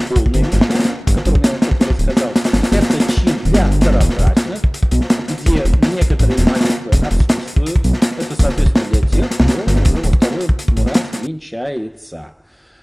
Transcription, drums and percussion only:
0.07 closed hi-hat
0.16 kick, closed hi-hat
0.26 kick
0.34 closed hi-hat
0.42 snare
0.52 snare, closed hi-hat
0.61 snare
0.70 snare, closed hi-hat
0.75 snare, closed hi-hat
0.79 snare, closed hi-hat
0.84 snare, closed hi-hat
1.07 kick, closed hi-hat
1.16 snare
1.25 closed hi-hat
1.35 kick
1.44 snare, closed hi-hat
1.53 snare
1.62 snare, closed hi-hat
1.71 kick
1.81 snare, closed hi-hat
1.90 kick
1.99 closed hi-hat
2.09 snare
2.17 snare, closed hi-hat
2.27 snare
2.36 snare, closed hi-hat
2.44 snare, closed hi-hat
2.53 snare, closed hi-hat
2.63 snare, closed hi-hat
2.72 snare, closed hi-hat
2.81 snare, closed hi-hat
2.90 snare, closed hi-hat
3.00 snare, closed hi-hat
3.08 snare, closed hi-hat
3.17 kick
3.27 snare, closed hi-hat
3.37 snare
3.45 closed hi-hat
3.54 snare, closed hi-hat
3.63 snare
3.72 closed hi-hat
3.81 snare, closed hi-hat
3.91 snare
4.01 kick, closed hi-hat
4.09 snare
4.19 closed hi-hat
4.27 kick
4.37 snare, closed hi-hat
4.46 snare
4.55 closed hi-hat
4.64 kick
4.74 closed hi-hat
4.83 kick
4.91 closed hi-hat
5.01 snare
5.10 snare, closed hi-hat
5.19 snare
5.28 snare, closed hi-hat
5.38 closed hi-hat
5.46 kick, closed hi-hat
5.55 snare
5.65 closed hi-hat
5.74 kick
5.83 snare, open hi-hat
5.92 closed hi-hat
6.01 kick, closed hi-hat
6.10 kick
6.19 closed hi-hat
6.30 snare
6.37 snare, closed hi-hat
6.47 snare
6.55 snare, closed hi-hat
6.61 snare, closed hi-hat
6.65 snare, closed hi-hat
6.69 snare, closed hi-hat
6.92 kick, closed hi-hat
7.02 snare
7.11 closed hi-hat
7.20 kick
7.29 snare, closed hi-hat
7.38 snare
7.47 closed hi-hat
7.56 kick
7.66 closed hi-hat
7.76 kick
7.84 closed hi-hat
7.93 snare
8.02 snare, closed hi-hat
8.11 snare
8.20 snare, closed hi-hat
8.30 closed hi-hat
8.39 kick, closed hi-hat
8.49 snare
8.57 closed hi-hat
8.66 kick
8.75 snare, open hi-hat
8.84 closed hi-hat
8.93 kick, closed hi-hat
9.03 kick
9.12 closed hi-hat
9.22 snare
9.31 snare, closed hi-hat
9.40 snare
9.48 snare, closed hi-hat
9.58 snare
9.67 snare, closed hi-hat
9.76 snare
9.85 kick, closed hi-hat
9.95 snare
10.03 closed hi-hat
10.13 kick
10.22 snare, closed hi-hat
10.31 snare
10.41 closed hi-hat
10.49 kick
10.59 closed hi-hat
10.68 kick
10.77 closed hi-hat
10.86 snare
10.94 snare, closed hi-hat
11.04 snare
11.13 snare, closed hi-hat
11.23 closed hi-hat

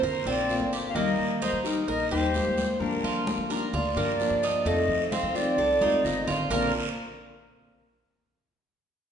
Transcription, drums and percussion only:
0.03 high conga, low conga, long guiro
0.26 high conga
0.49 high conga, short guiro
0.73 short guiro
0.96 high conga, long guiro
1.19 high conga
1.42 high conga, short guiro
1.65 high conga, short guiro
1.88 high conga, long guiro
2.12 high conga
2.34 high conga, short guiro
2.57 high conga, short guiro
2.80 high conga, long guiro
3.05 high conga
3.27 high conga, short guiro
3.50 short guiro
3.73 high conga, low conga, long guiro
3.97 high conga, low conga
4.20 high conga, short guiro
4.43 short guiro
4.66 high conga, long guiro
4.89 high conga
5.12 high conga, short guiro
5.36 high conga, short guiro
5.59 high conga, long guiro
5.81 high conga
6.05 low conga, short guiro
6.28 low conga, short guiro
6.51 low conga, long guiro

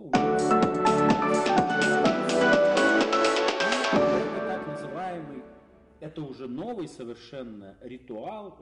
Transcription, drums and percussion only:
0.15 kick, snare, closed hi-hat
0.39 open hi-hat
0.51 closed hi-hat
0.63 kick, closed hi-hat
0.74 closed hi-hat
0.86 snare, open hi-hat
0.98 closed hi-hat
1.10 kick, snare, closed hi-hat
1.34 open hi-hat
1.46 snare, closed hi-hat
1.58 kick, closed hi-hat
1.70 closed hi-hat
1.82 snare, open hi-hat
1.93 closed hi-hat
2.05 kick, snare, closed hi-hat
2.29 snare, open hi-hat
2.41 closed hi-hat
2.53 kick, snare, closed hi-hat
2.65 closed hi-hat
2.77 snare, open hi-hat
2.89 closed hi-hat
3.01 kick, snare, closed hi-hat
3.13 snare
3.24 snare, open hi-hat
3.36 snare, closed hi-hat
3.48 kick, snare, closed hi-hat
3.60 snare, closed hi-hat
3.72 snare, open hi-hat
3.84 snare, closed hi-hat
3.96 kick

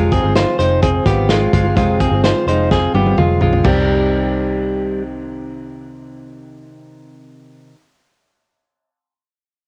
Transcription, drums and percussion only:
0.12 kick, closed hi-hat
0.35 snare, closed hi-hat
0.60 closed hi-hat
0.82 kick, closed hi-hat
1.05 kick, snare, closed hi-hat
1.29 snare, closed hi-hat
1.53 kick, closed hi-hat
1.77 kick, closed hi-hat
2.00 kick, closed hi-hat
2.24 snare, closed hi-hat
2.48 closed hi-hat
2.71 kick, snare
2.95 high tom
3.06 high tom
3.18 mid tom
3.41 floor tom
3.53 floor tom
3.64 kick, floor tom, crash

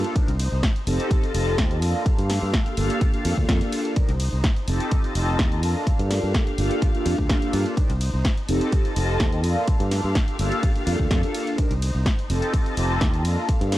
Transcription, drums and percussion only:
0.04 closed hi-hat
0.16 kick, closed hi-hat, ride
0.28 closed hi-hat
0.39 open hi-hat, ride
0.63 kick, snare, closed hi-hat, ride
0.76 closed hi-hat
0.87 open hi-hat, ride
1.00 closed hi-hat
1.11 kick, closed hi-hat, ride
1.24 closed hi-hat
1.35 open hi-hat, ride
1.58 kick, snare, closed hi-hat, ride
1.71 closed hi-hat
1.82 open hi-hat, ride
2.06 kick, closed hi-hat, ride
2.19 closed hi-hat
2.30 snare, open hi-hat, ride
2.54 kick, snare, closed hi-hat, ride
2.66 closed hi-hat
2.77 open hi-hat, ride
2.90 closed hi-hat
3.01 kick, closed hi-hat, ride
3.14 closed hi-hat
3.25 open hi-hat, ride
3.37 kick
3.49 kick, snare, closed hi-hat, ride
3.61 closed hi-hat
3.73 open hi-hat, ride
3.85 closed hi-hat
3.96 kick, closed hi-hat, ride
4.09 closed hi-hat
4.20 open hi-hat, ride
4.44 kick, snare, closed hi-hat, ride
4.56 closed hi-hat
4.68 open hi-hat, ride
4.80 closed hi-hat
4.91 kick, closed hi-hat, ride
5.04 closed hi-hat
5.15 open hi-hat, ride
5.39 kick, snare, closed hi-hat, ride
5.52 closed hi-hat
5.63 open hi-hat, ride
5.87 kick, closed hi-hat, ride
5.99 closed hi-hat
6.11 snare, open hi-hat, ride
6.34 kick, snare, closed hi-hat, ride
6.47 closed hi-hat
6.58 open hi-hat, ride
6.71 closed hi-hat
6.82 kick, closed hi-hat, ride
6.95 closed hi-hat
7.06 open hi-hat, ride
7.18 kick
7.29 kick, snare, closed hi-hat, ride
7.42 closed hi-hat
7.53 open hi-hat, ride
7.66 closed hi-hat
7.77 kick, closed hi-hat, ride
7.90 closed hi-hat
8.01 open hi-hat, ride
8.25 kick, snare, closed hi-hat, ride
8.38 closed hi-hat
8.49 open hi-hat, ride
8.61 closed hi-hat
8.72 kick, closed hi-hat, ride
8.85 closed hi-hat
8.96 open hi-hat, ride
9.20 kick, snare, closed hi-hat, ride
9.32 closed hi-hat
9.44 open hi-hat, ride
9.68 kick, closed hi-hat, ride
9.80 closed hi-hat
9.91 snare, open hi-hat, ride
10.15 kick, snare, closed hi-hat, ride
10.28 closed hi-hat
10.39 open hi-hat, ride
10.52 closed hi-hat
10.63 kick, closed hi-hat, ride
10.76 closed hi-hat
10.87 open hi-hat, ride
10.99 kick
11.11 kick, snare, closed hi-hat, ride
11.23 closed hi-hat
11.35 open hi-hat, ride
11.47 closed hi-hat
11.58 kick, closed hi-hat, ride
11.71 closed hi-hat
11.82 open hi-hat, ride
12.06 kick, snare, closed hi-hat, ride
12.19 closed hi-hat
12.30 open hi-hat, ride
12.42 closed hi-hat
12.53 kick, closed hi-hat, ride
12.66 closed hi-hat
12.77 open hi-hat, ride
13.01 kick, snare, closed hi-hat, ride
13.14 closed hi-hat
13.25 open hi-hat, ride
13.49 kick, closed hi-hat, ride
13.61 closed hi-hat
13.72 snare, open hi-hat, ride

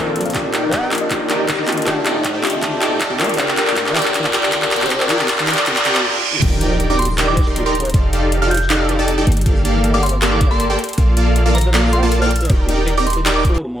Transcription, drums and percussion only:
0.16 closed hi-hat
0.21 closed hi-hat
0.26 closed hi-hat
0.30 closed hi-hat
0.34 kick, clap, closed hi-hat
0.54 clap, closed hi-hat
0.72 kick, clap, closed hi-hat
0.91 clap, closed hi-hat
0.95 closed hi-hat
0.98 closed hi-hat
1.10 kick, clap, closed hi-hat
1.30 clap, closed hi-hat
1.48 kick, clap, closed hi-hat
1.68 clap, closed hi-hat
1.73 closed hi-hat
1.77 closed hi-hat
1.82 closed hi-hat
1.86 kick, clap, closed hi-hat
2.06 clap, closed hi-hat
2.24 kick, clap, closed hi-hat
2.44 clap, closed hi-hat
2.47 closed hi-hat
2.50 closed hi-hat
2.62 kick, clap, closed hi-hat
2.82 clap, closed hi-hat
3.00 kick, clap, closed hi-hat
3.20 clap, closed hi-hat
3.24 closed hi-hat
3.29 closed hi-hat
3.34 closed hi-hat
3.38 kick, clap, closed hi-hat
3.48 clap
3.57 clap, closed hi-hat
3.67 clap
3.76 kick, clap, closed hi-hat
3.86 clap
3.96 clap, closed hi-hat
3.99 closed hi-hat
4.02 clap, closed hi-hat
4.14 kick, clap, closed hi-hat
4.24 clap
4.33 clap, closed hi-hat
4.43 clap
4.52 kick, clap, closed hi-hat
4.62 clap
4.71 clap, closed hi-hat
4.76 closed hi-hat
4.81 clap, closed hi-hat
4.86 closed hi-hat
4.90 kick, clap, closed hi-hat
5.00 clap
5.09 clap, closed hi-hat
5.19 clap
5.28 kick, clap, closed hi-hat
5.38 clap
5.47 clap, closed hi-hat
5.50 closed hi-hat
5.53 clap, closed hi-hat
5.66 kick, clap, closed hi-hat
5.76 clap
5.85 clap, closed hi-hat
5.95 clap
6.42 kick, closed hi-hat, crash
6.61 closed hi-hat
6.80 closed hi-hat
6.99 closed hi-hat
7.02 closed hi-hat
7.05 closed hi-hat
7.18 clap, closed hi-hat
7.37 kick, closed hi-hat
7.56 closed hi-hat
7.75 closed hi-hat
7.80 closed hi-hat
7.85 closed hi-hat
7.90 closed hi-hat
7.94 kick, closed hi-hat
8.13 closed hi-hat
8.32 closed hi-hat
8.51 closed hi-hat
8.54 closed hi-hat
8.57 closed hi-hat
8.70 clap, closed hi-hat
8.89 closed hi-hat
9.08 closed hi-hat
9.27 closed hi-hat
9.32 closed hi-hat
9.37 closed hi-hat
9.41 closed hi-hat
9.46 kick, closed hi-hat
9.65 closed hi-hat
9.84 closed hi-hat
10.03 closed hi-hat
10.06 closed hi-hat
10.09 closed hi-hat
10.22 clap, closed hi-hat
10.41 kick, closed hi-hat
10.60 closed hi-hat
10.79 closed hi-hat
10.84 closed hi-hat
10.89 closed hi-hat
10.93 closed hi-hat
10.98 kick, closed hi-hat
11.17 closed hi-hat
11.36 closed hi-hat
11.55 closed hi-hat
11.58 closed hi-hat
11.61 closed hi-hat
11.74 clap, closed hi-hat
11.93 closed hi-hat
12.12 closed hi-hat
12.31 closed hi-hat
12.36 closed hi-hat
12.41 closed hi-hat
12.45 closed hi-hat
12.50 kick, closed hi-hat
12.69 closed hi-hat
12.88 closed hi-hat
13.07 closed hi-hat
13.10 closed hi-hat
13.13 closed hi-hat
13.26 clap, closed hi-hat
13.45 kick, closed hi-hat

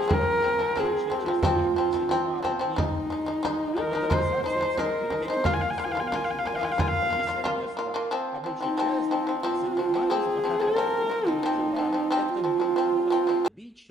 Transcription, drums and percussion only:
0.11 frame drum
0.77 frame drum
1.11 frame drum
1.26 frame drum
1.43 frame drum
1.94 frame drum
2.11 frame drum
2.44 frame drum
2.78 frame drum
3.45 frame drum
3.78 frame drum
3.96 frame drum
4.11 frame drum
4.61 frame drum
4.78 frame drum
5.11 frame drum
5.45 frame drum
6.13 frame drum
6.46 frame drum
6.62 frame drum
6.79 frame drum
7.29 frame drum
7.45 frame drum

